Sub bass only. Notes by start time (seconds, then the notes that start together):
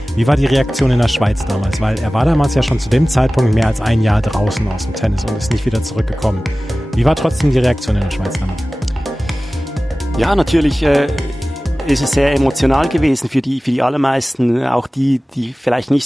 0.08 D#2
0.32 C2
0.55 G1
1.03 C2
1.40 C2
1.64 C2
1.97 D#2
2.35 C2
2.44 C2
2.58 G1
2.82 A#1
2.91 C2
3.05 G1
3.29 C2
3.53 C2
3.86 D#2
4.10 C2
4.33 G1
4.80 C2
5.18 C2
5.42 C2
5.75 D#2
6.22 C2
6.70 C2
7.07 C2
7.31 C2
7.64 D#2
7.88 C2
8.11 G1
8.58 C2
8.96 C2
9.20 C2
9.53 D#2
9.91 C2
10.00 C2
10.14 G1
10.38 A#1
10.47 C2
10.61 G1
10.85 C2
11.09 C2
11.42 D#2
11.66 C2
11.89 G1
12.36 C2
12.74 C2
12.98 C2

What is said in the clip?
Wie war die Reaktion in der Schweiz damals? Weil er war damals ja schon zu dem Zeitpunkt mehr als ein Jahr draußen aus dem Tennis und ist nicht wieder zurückgekommen. Wie war trotzdem die Reaktion in der Schweiz damals? Ja, natürlich äh, ist es sehr emotional gewesen für die, für die allermeisten, auch die, die vielleicht nicht